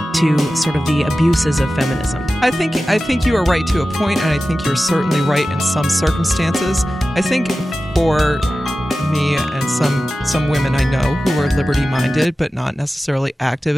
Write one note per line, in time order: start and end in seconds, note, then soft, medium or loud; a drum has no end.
0.00 0.85 E2 medium
0.00 1.61 E3 medium
0.00 0.87 G#3 medium
0.00 0.38 D#4 medium
0.00 0.62 F#4 medium
0.00 0.16 C#5 medium
0.00 0.40 B5 medium
0.14 1.31 B2 medium
0.14 0.42 E3 medium
0.14 0.64 B4 medium
0.14 closed hi-hat medium
0.38 1.10 D#4 soft
0.38 0.84 B5 medium
0.38 snare loud
0.38 closed hi-hat medium
0.50 0.60 E3 medium
0.62 1.37 F#4 medium
0.62 0.87 G#4 medium
0.62 closed hi-hat medium
0.74 1.02 E2 medium
0.86 1.33 E2 medium
0.86 1.34 G#3 medium
0.86 1.11 D#5 medium
0.86 1.35 D#6 medium
0.86 closed hi-hat medium
1.09 1.28 E2 medium
1.09 1.31 D#4 medium
1.09 1.57 B4 medium
1.09 closed hi-hat medium
1.33 1.61 E2 medium
1.33 3.44 E2 medium
1.33 3.71 G#3 medium
1.33 2.01 F#6 medium
1.33 kick loud
1.33 closed hi-hat medium
1.58 2.76 D#4 medium
1.58 1.81 B4 medium
1.58 kick medium
1.58 closed hi-hat medium
1.69 1.78 E2 medium
1.80 3.70 E3 medium
1.80 2.28 F#4 medium
1.80 snare loud
1.80 closed hi-hat medium
1.92 2.20 B1 medium
2.04 kick medium
2.04 closed hi-hat medium
2.28 2.38 G#2 medium
2.28 3.01 F#4 medium
2.28 2.53 G#4 medium
2.28 kick loud
2.28 closed hi-hat medium
2.52 3.69 B2 medium
2.52 2.80 E3 medium
2.52 3.00 D#5 medium
2.52 closed hi-hat medium
2.75 3.68 D#4 medium
2.75 snare loud
2.75 closed hi-hat medium
2.88 2.97 E3 medium
2.98 3.72 F#4 medium
2.98 3.24 E5 medium
2.98 closed hi-hat medium
3.12 3.40 E2 medium
3.22 3.48 D#5 medium
3.22 kick medium
3.22 closed hi-hat medium
3.45 3.69 E2 medium
3.45 3.70 E2 medium
3.45 3.71 E5 medium
3.45 3.70 D#6 medium
3.45 kick medium
3.45 closed hi-hat medium
3.69 5.57 F#2 medium
3.69 3.98 F#2 medium
3.69 4.16 F#3 medium
3.69 5.58 A3 medium
3.69 3.95 C#4 medium
3.69 4.65 E4 medium
3.69 3.95 D#6 medium
3.69 kick loud
3.69 closed hi-hat medium
3.94 5.11 C#4 soft
3.94 4.18 G#4 medium
3.94 4.17 C#6 medium
3.94 closed hi-hat medium
4.06 4.15 F#2 medium
4.16 6.52 F#3 medium
4.16 4.65 D#5 medium
4.16 snare loud
4.16 closed hi-hat medium
4.20 4.68 F#6 medium
4.31 4.58 C#2 medium
4.41 closed hi-hat medium
4.64 4.75 B2 medium
4.64 5.33 E4 medium
4.64 4.89 C#5 medium
4.64 5.13 E6 loud
4.64 closed hi-hat medium
4.87 6.04 C#3 medium
4.87 5.17 F#3 medium
4.87 5.36 B4 medium
4.87 closed hi-hat medium
5.11 5.82 C#4 medium
5.11 5.62 E6 loud
5.11 snare loud
5.11 closed hi-hat medium
5.24 5.34 F#3 medium
5.35 7.00 E4 medium
5.35 5.60 A4 medium
5.35 snare soft
5.35 closed hi-hat medium
5.47 5.75 F#2 medium
5.58 6.03 F#2 medium
5.58 6.06 A3 medium
5.58 5.83 E5 medium
5.58 6.05 C#6 medium
5.58 closed hi-hat medium
5.83 6.02 F#2 medium
5.83 6.04 C#4 medium
5.83 6.30 C#5 medium
5.83 closed hi-hat medium
6.06 7.95 F#2 medium
6.06 6.35 F#2 medium
6.06 8.43 A3 medium
6.06 6.56 D#6 medium
6.06 kick loud
6.06 closed hi-hat medium
6.29 7.48 C#4 medium
6.29 6.55 C#5 medium
6.29 kick medium
6.29 snare soft
6.29 closed hi-hat medium
6.42 6.51 F#2 medium
6.53 8.91 F#3 medium
6.53 7.02 F#4 medium
6.53 7.94 C#6 medium
6.53 snare loud
6.53 closed hi-hat medium
6.66 6.94 C#2 medium
6.77 kick medium
6.77 closed hi-hat medium
7.01 7.11 B2 medium
7.01 7.72 E4 medium
7.01 7.26 G#4 medium
7.01 kick medium
7.01 closed hi-hat medium
7.23 8.18 C#3 medium
7.23 7.53 F#3 medium
7.23 7.72 D#5 medium
7.23 closed hi-hat medium
7.49 8.41 C#4 medium
7.49 snare loud
7.49 closed hi-hat medium
7.60 7.70 F#3 medium
7.72 7.94 G#1 medium
7.72 8.44 E4 medium
7.72 7.97 E5 medium
7.72 closed hi-hat medium
7.95 8.17 A1 medium
7.95 8.19 G#2 medium
7.95 8.20 D#5 medium
7.95 kick loud
7.95 closed hi-hat medium
8.19 8.43 B1 medium
8.19 8.42 A2 medium
8.19 8.44 E5 medium
8.19 8.41 E6 medium
8.19 kick medium
8.19 closed hi-hat medium
8.42 8.71 B1 medium
8.42 8.91 B2 medium
8.42 10.34 A3 medium
8.42 8.67 D#6 medium
8.42 kick loud
8.42 closed hi-hat medium
8.66 9.85 D#4 medium
8.66 8.91 G#4 medium
8.66 8.91 C#6 medium
8.66 closed hi-hat medium
8.78 8.88 B1 medium
8.90 10.77 D#3 medium
8.90 9.37 D#5 medium
8.90 9.15 D#6 medium
8.90 snare loud
8.90 closed hi-hat medium
9.02 9.30 F#2 medium
9.15 9.39 C#6 medium
9.15 closed hi-hat medium
9.37 9.47 D#2 medium
9.37 10.08 F#4 medium
9.37 9.61 C#5 medium
9.37 9.87 D#6 medium
9.37 closed hi-hat medium
9.60 10.32 F#2 medium
9.60 9.90 B2 medium
9.60 10.09 B4 medium
9.60 closed hi-hat medium
9.83 10.56 D#4 medium
9.83 10.58 F#6 loud
9.83 snare loud
9.83 closed hi-hat medium
9.96 10.06 B2 medium
10.08 10.21 E4 medium
10.08 10.34 G#4 medium
10.08 closed hi-hat medium
10.20 10.48 B1 medium
10.20 10.80 F#4 medium
10.31 10.77 B2 medium
10.31 10.80 A3 medium
10.31 10.57 D#5 medium
10.31 closed hi-hat medium
10.54 10.74 B1 medium
10.54 10.78 D#4 medium
10.54 10.80 B6 medium
10.54 snare soft
10.54 closed hi-hat medium
10.59 11.04 B4 medium
10.78 11.07 B1 medium
10.78 11.27 B2 medium
10.78 12.25 A3 medium
10.78 11.53 A6 loud
10.78 kick loud
10.78 closed hi-hat medium
11.03 12.23 D#4 soft
11.03 11.28 B4 medium
11.03 kick medium
11.03 closed hi-hat medium
11.15 11.24 B1 medium
11.26 12.25 D#3 medium
11.26 11.76 F#4 medium
11.26 snare loud
11.26 closed hi-hat medium
11.38 11.66 F#2 medium
11.47 11.73 G#6 medium
11.47 kick medium
11.47 closed hi-hat medium
11.73 11.84 D#2 medium
11.73 12.25 F#4 medium
11.73 11.99 G#4 medium
11.73 11.98 F#6 medium
11.73 kick loud
11.73 closed hi-hat medium
11.95 12.25 F#2 medium
11.95 12.25 B2 medium
11.95 12.25 D#5 medium
11.95 12.21 A6 loud
11.95 snare soft
11.95 closed hi-hat medium
12.19 12.25 G#6 loud
12.19 snare loud
12.19 closed hi-hat medium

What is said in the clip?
to sort of the abuses of feminism. I think I think you are right to a point, and I think you're certainly right in some circumstances. I think for me and some some women I know who are liberty minded, but not necessarily active